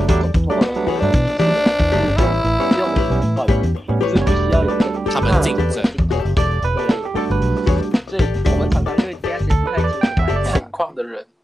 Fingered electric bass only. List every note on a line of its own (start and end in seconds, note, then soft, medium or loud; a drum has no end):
0.09 0.30 E2 loud
0.35 0.47 E2 medium
0.87 muted fingered electric bass stroke medium
1.02 1.11 G2 medium
1.14 1.25 B2 medium
1.39 1.51 E3 loud
1.80 1.89 E2 loud
1.92 2.04 F#1 loud
2.08 2.18 G1 loud
2.18 2.39 A1 loud
2.44 2.56 A1 medium
2.97 muted fingered electric bass stroke soft
3.10 3.20 B1 medium
3.23 3.35 A2 loud
3.48 3.60 A2 medium
3.63 3.72 E2 loud
3.89 3.98 A2 medium
4.15 4.24 F#1 medium
4.28 4.48 E1 medium
4.53 4.65 E1 medium
5.06 muted fingered electric bass stroke soft
5.22 5.30 G1 medium
5.33 5.44 D2 loud
5.58 5.70 E2 medium
5.99 6.08 E2 medium
6.11 6.22 E1 medium
6.25 6.34 F#1 loud
6.37 6.57 E1 loud
6.62 6.74 E1 loud
7.15 muted fingered electric bass stroke medium
7.30 7.39 G1 loud
7.41 7.52 B1 medium
7.67 7.79 E2 medium
8.19 8.31 A1 medium
8.35 8.44 F#1 medium
8.46 8.67 E1 loud
8.72 8.84 E1 loud
9.25 muted fingered electric bass stroke medium
9.40 9.49 G1 medium
9.51 9.62 D2 medium
9.77 9.88 E2 medium
10.17 10.26 E2 medium
10.29 10.45 F#1 medium
10.45 10.56 G1 loud
10.56 10.61 A1 medium